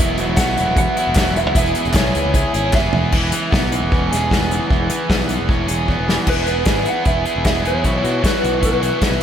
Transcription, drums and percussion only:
0.18 closed hi-hat
0.37 kick, snare, clap, closed hi-hat
0.57 closed hi-hat
0.77 kick, closed hi-hat
0.97 closed hi-hat
1.15 kick, snare, clap, closed hi-hat
1.27 closed hi-hat
1.36 closed hi-hat
1.55 kick, closed hi-hat
1.66 closed hi-hat
1.75 closed hi-hat
1.85 closed hi-hat
1.93 kick, snare, clap, closed hi-hat
2.15 closed hi-hat
2.34 kick, closed hi-hat
2.54 closed hi-hat
2.73 kick, snare, clap
2.93 floor tom
3.12 kick, crash
3.32 closed hi-hat
3.52 kick, snare
3.72 closed hi-hat
3.92 kick
4.13 snare, closed hi-hat
4.31 kick, snare
4.51 closed hi-hat
4.70 kick
4.90 closed hi-hat
5.10 kick, snare
5.29 closed hi-hat
5.49 kick
5.68 closed hi-hat
5.88 kick
6.09 snare
6.27 kick, crash
6.46 closed hi-hat
6.65 kick, snare, closed hi-hat
6.85 closed hi-hat
7.05 kick, closed hi-hat
7.25 closed hi-hat
7.45 kick, snare, closed hi-hat
7.65 closed hi-hat
7.84 kick, closed hi-hat
8.04 closed hi-hat
8.24 kick, snare, closed hi-hat
8.44 closed hi-hat
8.63 kick, closed hi-hat
8.83 closed hi-hat
9.02 kick, snare, closed hi-hat

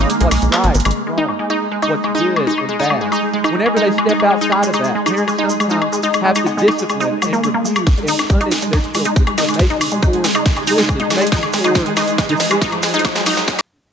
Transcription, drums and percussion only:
0.10 closed hi-hat, cabasa
0.21 closed hi-hat
0.31 open hi-hat, cabasa, high woodblock
0.42 closed hi-hat, cabasa
0.53 clap, closed hi-hat, cabasa, high woodblock
0.64 closed hi-hat
0.74 closed hi-hat, cabasa
0.80 closed hi-hat
0.85 closed hi-hat, cabasa, high woodblock
0.91 closed hi-hat
0.96 crash, high woodblock
1.28 high woodblock
1.50 high woodblock
1.82 high woodblock
2.04 high woodblock
2.36 high woodblock
2.58 high woodblock
2.90 high woodblock
3.12 high woodblock
3.44 high woodblock
3.66 high woodblock
3.98 high woodblock
4.20 high woodblock
4.42 cabasa
4.52 high woodblock
4.63 cabasa
4.73 cabasa, high woodblock
4.84 cabasa
5.06 cabasa, high woodblock
5.17 cabasa
5.28 cabasa, high woodblock
5.50 cabasa
5.60 cabasa, high woodblock
5.70 cabasa
5.82 high woodblock
5.93 cabasa
6.03 cabasa
6.14 cabasa, high woodblock
6.35 cabasa, high woodblock
6.47 cabasa
6.58 cabasa
6.68 high woodblock
6.78 cabasa
6.89 cabasa, high woodblock
7.00 cabasa
7.22 cabasa, high woodblock
7.33 cabasa
7.44 cabasa, high woodblock
7.65 cabasa
7.76 cabasa, high woodblock
7.87 kick, snare, closed hi-hat, cabasa, high woodblock
7.97 closed hi-hat
8.07 open hi-hat, cabasa
8.19 snare, closed hi-hat, cabasa, high woodblock
8.30 kick, closed hi-hat, cabasa
8.41 closed hi-hat, high woodblock
8.51 snare, open hi-hat, cabasa
8.61 closed hi-hat, cabasa
8.73 kick, snare, closed hi-hat, cabasa, high woodblock
8.84 closed hi-hat
8.94 open hi-hat, cabasa, high woodblock
9.04 closed hi-hat, cabasa
9.16 kick, closed hi-hat, cabasa
9.27 closed hi-hat, high woodblock
9.38 snare, open hi-hat, cabasa
9.49 closed hi-hat, cabasa, high woodblock
9.54 closed hi-hat
9.59 kick, snare, cabasa
9.70 closed hi-hat
9.81 open hi-hat, cabasa, high woodblock
9.91 closed hi-hat, cabasa
10.03 kick, closed hi-hat, cabasa, high woodblock
10.13 closed hi-hat
10.24 snare, open hi-hat, cabasa
10.35 closed hi-hat, cabasa, high woodblock
10.46 kick, snare, closed hi-hat, cabasa
10.56 closed hi-hat, high woodblock
10.67 open hi-hat, cabasa
10.78 snare, closed hi-hat, cabasa
10.89 kick, closed hi-hat, cabasa, high woodblock
11.00 closed hi-hat
11.10 snare, open hi-hat, cabasa, high woodblock
11.21 closed hi-hat, cabasa
11.27 closed hi-hat
11.32 kick, snare, closed hi-hat, cabasa
11.43 closed hi-hat, high woodblock
11.53 snare, open hi-hat, cabasa
11.64 closed hi-hat, cabasa, high woodblock
11.75 kick, snare, closed hi-hat, cabasa
11.86 closed hi-hat
11.97 snare, open hi-hat, cabasa, high woodblock
12.08 closed hi-hat, cabasa
12.18 kick, snare, closed hi-hat, cabasa, high woodblock
12.29 closed hi-hat
12.40 snare, open hi-hat, cabasa
12.50 closed hi-hat, cabasa, high woodblock
12.62 kick, snare, closed hi-hat, cabasa
12.72 closed hi-hat, high woodblock
12.82 snare, open hi-hat, cabasa
12.94 closed hi-hat, cabasa
12.99 closed hi-hat
13.04 kick, snare, cabasa, high woodblock
13.15 snare, closed hi-hat
13.26 snare, open hi-hat, cabasa, high woodblock
13.37 snare, closed hi-hat, cabasa
13.48 kick, snare, closed hi-hat, cabasa

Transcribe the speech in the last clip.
on what's right and wrong, what's good and bad. Whenever they step outside of that, parents sometimes have to discipline and rebuke and punish their children for making poor choices, making poor decisions.